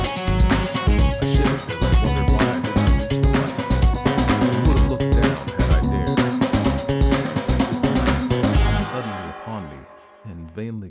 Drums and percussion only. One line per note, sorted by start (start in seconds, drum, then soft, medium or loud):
0.04 closed hi-hat medium
0.04 tambourine medium
0.16 tambourine soft
0.27 closed hi-hat medium
0.40 kick medium
0.40 tambourine medium
0.51 snare loud
0.51 clap loud
0.51 open hi-hat medium
0.51 tambourine medium
0.63 tambourine soft
0.75 snare soft
0.75 closed hi-hat medium
0.87 kick loud
0.87 tambourine medium
0.98 kick loud
0.98 closed hi-hat medium
0.98 tambourine soft
1.11 tambourine soft
1.22 closed hi-hat medium
1.34 kick loud
1.34 tambourine medium
1.45 snare loud
1.45 clap loud
1.45 closed hi-hat medium
1.45 tambourine soft
1.58 closed hi-hat soft
1.58 tambourine soft
1.70 closed hi-hat medium
1.81 snare soft
1.81 tambourine medium
1.92 kick loud
1.92 closed hi-hat medium
1.92 tambourine soft
2.05 tambourine soft
2.16 closed hi-hat medium
2.28 kick medium
2.28 tambourine medium
2.40 snare loud
2.40 clap loud
2.40 closed hi-hat medium
2.40 tambourine soft
2.53 tambourine soft
2.64 snare soft
2.64 closed hi-hat medium
2.76 snare medium
2.76 tambourine medium
2.87 kick loud
2.87 closed hi-hat medium
2.87 tambourine soft
2.99 closed hi-hat soft
2.99 tambourine soft
3.10 closed hi-hat medium
3.23 kick medium
3.23 tambourine medium
3.34 snare loud
3.34 clap medium
3.34 closed hi-hat medium
3.34 tambourine soft
3.47 snare soft
3.47 tambourine soft
3.58 snare soft
3.58 closed hi-hat medium
3.70 snare soft
3.70 tambourine medium
3.82 kick loud
3.82 closed hi-hat medium
3.82 tambourine soft
3.94 tambourine soft
4.06 snare loud
4.06 closed hi-hat medium
4.18 snare loud
4.18 closed hi-hat medium
4.18 tambourine medium
4.29 snare loud
4.29 clap loud
4.29 closed hi-hat medium
4.29 tambourine soft
4.41 snare loud
4.41 closed hi-hat medium
4.41 tambourine soft
4.52 snare soft
4.52 closed hi-hat medium
4.65 kick medium
4.65 tambourine medium
4.76 kick loud
4.76 closed hi-hat medium
4.76 tambourine soft
4.89 tambourine soft
5.00 closed hi-hat medium
5.12 kick loud
5.12 tambourine medium
5.23 snare loud
5.23 clap loud
5.23 closed hi-hat loud
5.23 tambourine soft
5.36 closed hi-hat soft
5.36 tambourine soft
5.48 closed hi-hat medium
5.59 snare medium
5.59 tambourine medium
5.71 kick loud
5.71 closed hi-hat loud
5.71 tambourine medium
5.83 tambourine soft
6.07 tambourine medium
6.17 snare loud
6.17 clap loud
6.17 closed hi-hat medium
6.17 tambourine soft
6.31 tambourine soft
6.41 snare loud
6.41 closed hi-hat medium
6.53 snare loud
6.53 closed hi-hat medium
6.53 tambourine medium
6.64 snare loud
6.64 closed hi-hat medium
6.64 tambourine medium
6.78 closed hi-hat soft
6.78 tambourine soft
6.89 closed hi-hat medium
7.01 kick medium
7.01 tambourine medium
7.12 snare loud
7.12 clap loud
7.12 closed hi-hat medium
7.12 tambourine medium
7.25 snare medium
7.25 tambourine soft
7.36 snare medium
7.36 closed hi-hat medium
7.48 snare medium
7.48 tambourine medium
7.59 snare loud
7.59 closed hi-hat medium
7.59 tambourine medium
7.72 tambourine soft
7.83 snare medium
7.83 closed hi-hat medium
7.95 snare loud
7.95 closed hi-hat medium
7.95 tambourine medium
8.07 snare medium
8.07 clap loud
8.07 closed hi-hat medium
8.07 tambourine medium
8.19 tambourine soft
8.30 snare soft
8.30 closed hi-hat medium
8.43 snare loud
8.43 closed hi-hat medium
8.43 tambourine medium
8.55 kick loud
8.55 crash medium